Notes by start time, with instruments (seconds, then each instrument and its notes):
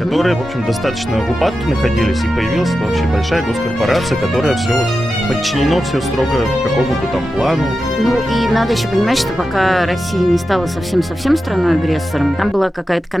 Already playing: harpsichord F2, violin section C4 F5, viola section C4
0.11 harpsichord A#3 C#4 F4
0.15 double bass section A#1, harpsichord A#2, cello section A#2, viola section A#3, oboe F4, violin section F4 F5
0.27 oboe D#4, violin section D#4 D#5
0.39 oboe C#4, violin section C#4 C#5
0.60 double bass section F#1, harpsichord F#2, cello section F#2, oboe D#4, violin section D#4 D#5
0.73 oboe F4, violin section F4 F5
0.84 oboe F#4, violin section F#4 F#5
1.06 harpsichord D#2, double bass section D#2, cello section D#2, oboe G#4, violin section G#4 G#5
1.18 oboe A#4, violin section A#4 A#5
1.29 oboe F4, violin section F4 F5
1.40 violin section F#4 F#5, oboe F#4
1.47 harpsichord A#3 F4 A#4
1.51 harpsichord C#2, double bass section C#2, cello section C#2, viola section A#3, violin section G#4 G#5, oboe G#4
1.62 violin section A#4 A#5, oboe A#4
1.74 oboe C#5, violin section C#5 C#6
1.96 harpsichord D#2, double bass section D#2, cello section D#2, violin section C5 C6, oboe C5
2.19 violin section A#4 A#5, oboe A#4
2.41 double bass section F1, harpsichord F2, cello section F2, viola section A#3, violin section C#5 C#6, oboe C#5
2.53 violin section C5 C6, oboe C5
2.63 violin section A#4 A#5, oboe A#4
2.82 double bass section D#2, harpsichord A#3 D#4 A#4, violin section A#4
2.86 cello section D#2, harpsichord D#2, viola section A#3, oboe A#4, violin section A#5
2.97 violin section G#4 G#5, oboe G#4
3.08 violin section F#4 F#5, oboe F#4
3.31 double bass section F#1, harpsichord F#2, cello section F#2, oboe G#4, violin section G#4 G#5
3.43 violin section A#4 A#5, oboe A#4
3.54 oboe C5, violin section C5 C6
3.76 double bass section F1, cello section F2, harpsichord F2, violin section C#5 C#6, oboe C#5
3.88 oboe D#5, violin section D#5 D#6
3.99 violin section A#4 A#5, oboe A#4
4.10 violin section C5 C6, oboe C5
4.16 harpsichord A#3 D#4 A#4
4.21 double bass section F#1, harpsichord F#2, cello section F#2, viola section A#3, violin section C#5 C#6, oboe C#5
4.32 violin section D#5 D#6, oboe D#5
4.43 oboe F#5, violin section F#5 F#6
4.65 double bass section A#1, cello section A#2, harpsichord A#2, oboe F5, violin section F5 F6
4.87 violin section D#5 D#6, oboe D#5
5.10 double bass section G#1, harpsichord G#2, cello section G#2, viola section A#3, oboe F#5, violin section F#5 F#6
5.21 violin section F5 F6, oboe F5
5.32 violin section D#5 D#6, oboe D#5
5.51 harpsichord A#3 F4 A#4, violin section G#4, oboe G#4
5.55 double bass section C#2, harpsichord C#3, cello section C#3, viola section C#4, violin section G#5
5.66 viola section A#3, violin section G4 G5, oboe G4
5.77 double bass section C#2, cello section C#3, harpsichord C#3, viola section C#4, oboe F4, violin section F4 F5
5.88 viola section A#3
6.00 double bass section C#2, harpsichord C#3, cello section C#3, viola section C#4, oboe G4, violin section G4 G5
6.11 viola section A#3, violin section G#4 G#5, oboe G#4
6.22 double bass section C#2, harpsichord C#3, cello section C#3, viola section C#4, oboe A#4, violin section A#4 A#5
6.34 viola section A#3
6.45 double bass section C#2, harpsichord C#3, cello section C#3, viola section C#4, oboe C5, violin section C5 C6
6.56 viola section A#3
6.67 double bass section C#2, harpsichord C#3, cello section C#3, viola section C#4, oboe C#5, violin section C#5 C#6
6.78 viola section A#3, oboe A#4, violin section A#4 A#5
6.85 harpsichord C4 G4
6.89 double bass section C2, harpsichord C3, cello section C3, viola section E3, oboe G4, violin section G4 G5
7.01 viola section G3, oboe F4, violin section F4 F5
7.12 double bass section C2, harpsichord C3, cello section C3, viola section E3, oboe E4, violin section E4 E5
7.24 viola section G3
7.34 double bass section C2, harpsichord C3, cello section C3, viola section E3, violin section G4 G5, oboe G4
7.46 viola section G3, violin section G#4 G#5, oboe G#4
7.57 double bass section C2, harpsichord C3, cello section C3, viola section E3, violin section A#4 A#5, oboe A#4
7.68 viola section G3
7.80 double bass section C2, harpsichord C3, cello section C3, viola section E3, oboe C5, violin section C5 C6
7.91 viola section G3
8.03 double bass section C2, harpsichord C3, cello section C3, viola section E3, oboe A#4, violin section A#4 A#5
8.15 viola section G3, violin section C5 C6, oboe C5
8.21 harpsichord G#3 C#4 F4
8.25 double bass section C#2, harpsichord C#3, cello section C#3, viola section G#3, oboe A#4, violin section A#4 A#5
8.38 viola section F3
8.48 double bass section C#2, harpsichord C#3, cello section C#3, viola section G#3, violin section G#4 G#5, oboe G#4
8.59 viola section F3, violin section G4 G5, oboe G4
8.68 double bass section A#1, harpsichord A#2 C#4 G4, cello section A#2, viola section F3, oboe F4, violin section F4 F5
8.82 viola section G3
8.93 double bass section A#1, harpsichord A#2, cello section A#2, viola section F3, oboe C#5, violin section C#5 C#6
9.05 viola section G3, oboe C5, violin section C5 C6
9.13 double bass section C2, harpsichord C3 C4 E4, cello section C3, viola section G3, oboe A#4, violin section A#4 A#5
9.27 viola section E3, oboe G#4, violin section G#4 G#5
9.39 double bass section C2, cello section C3, harpsichord C3, viola section G3, oboe G4, violin section G4 G5
9.50 viola section E3, oboe E4, violin section E4 E5
9.57 harpsichord G#3 C4 F4
9.61 double bass section F1, harpsichord F2, cello section F2, viola section F3, oboe F4, violin section F4 F5
9.74 viola section G#3
9.84 double bass section F1, harpsichord F2, cello section F2, viola section F3
9.96 viola section G#3
10.07 double bass section F1, harpsichord F2, cello section F2, viola section F3
10.19 viola section G#3
10.30 double bass section F1, harpsichord F2, cello section F2, viola section F3
10.42 viola section G#3
10.52 double bass section F1, harpsichord F2, cello section F2, viola section F3
10.65 viola section G#3
10.75 double bass section F1, harpsichord F2, cello section F2, viola section F3
10.87 viola section G#3
10.97 harpsichord F2, cello section F2, viola section C4, violin section F4 G#5, oboe G#4
11.20 harpsichord F2, cello section F2, viola section C4, violin section F4 G#5, oboe G4
11.33 oboe C5
11.43 harpsichord F2 G#3 C4 F4, cello section F2, viola section C4, violin section F4 G#5, oboe A#4
11.66 harpsichord F2, cello section F2, viola section C4, violin section F4 G#5, oboe C5
11.77 oboe C#5
11.87 cello section F2, harpsichord F2 G#3 C4 F4, viola section C4, violin section F4 G#5, oboe C5
12.10 cello section F2, harpsichord F2, viola section C4, violin section F4 G#5, oboe A#4
12.32 cello section G#2, harpsichord G#2, viola section C4, violin section F4 G#5, oboe C5
12.45 oboe C#5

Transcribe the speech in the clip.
которые, в общем, достаточно в упадке находились, и появилась вообще большая госкорпорация, которая все вот подчинено все строго какому-то там плану. Ну и надо еще понимать, что пока Россия не стала совсем-совсем страной-агрессором, там была какая-то